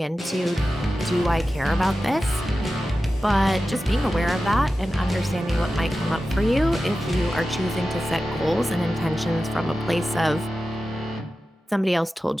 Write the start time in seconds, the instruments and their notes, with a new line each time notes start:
0.18 snare
0.32 snare
0.45 snare
0.56 fingered electric bass D1, distorted electric guitar D2, tonewheel organ D4 F#4 A4, kick, open hi-hat
0.83 fingered electric bass G#1, distorted electric guitar G#2, kick
0.98 fingered electric bass D1, distorted electric guitar D2, snare, open hi-hat
1.25 fingered electric bass D1, distorted electric guitar D2, kick
1.40 kick, open hi-hat
1.65 fingered electric bass G1, distorted electric guitar G2, kick
1.82 snare, open hi-hat
2.07 tonewheel organ D4 F#4 A4, muted distorted electric guitar stroke, muted fingered electric bass stroke
2.21 fingered electric bass D1, distorted electric guitar D2, tonewheel organ D4 F#4 A4, kick, open hi-hat
2.48 fingered electric bass G#1, distorted electric guitar G#2, kick
2.62 fingered electric bass D1, distorted electric guitar D2, snare, open hi-hat
2.89 fingered electric bass D1, distorted electric guitar D2, kick
3.04 kick, open hi-hat
3.29 fingered electric bass G1, distorted electric guitar G2, kick
3.45 snare, open hi-hat
3.70 tonewheel organ D4 F#4 B4, muted distorted electric guitar stroke, muted fingered electric bass stroke
3.85 fingered electric bass D1, distorted electric guitar D2, tonewheel organ D4 F#4 A4, kick, open hi-hat
4.11 fingered electric bass G#1, distorted electric guitar G#2, kick
4.26 fingered electric bass D1, distorted electric guitar D2, snare, open hi-hat
4.52 fingered electric bass D1, distorted electric guitar D2, kick
4.68 kick, open hi-hat
4.94 fingered electric bass G1, distorted electric guitar G2, kick
5.09 snare, open hi-hat
5.35 tonewheel organ D4 F#4 A4, muted distorted electric guitar stroke, muted fingered electric bass stroke
5.49 fingered electric bass D1, distorted electric guitar D2, tonewheel organ D4 F#4 A4, kick, open hi-hat
5.75 fingered electric bass G#1, distorted electric guitar G#2, kick
5.89 fingered electric bass D1, distorted electric guitar D2, snare, open hi-hat
6.15 fingered electric bass D1, distorted electric guitar D2
6.30 fingered electric bass C2, distorted electric guitar C3, kick, open hi-hat
6.57 kick
6.71 fingered electric bass D1, distorted electric guitar D2, snare, open hi-hat
6.98 tonewheel organ D4 F#4 A4, snare
7.07 distorted electric guitar D2, snare
7.12 fingered electric bass D1, distorted electric guitar A2 D3, tonewheel organ D4 F#4 A4, kick, crash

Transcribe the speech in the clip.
into do I care about this? But just being aware of that and understanding what might come up for you if you are choosing to set goals and intentions from a place of somebody else told